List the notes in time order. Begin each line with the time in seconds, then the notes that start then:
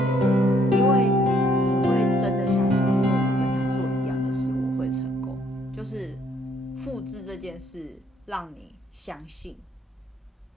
Already playing: C3 B4
0.21 G3
0.72 G3 F4 G4
1.26 C4
1.84 G3 F4
2.47 G3
2.70 C3
2.87 G3
3.03 C4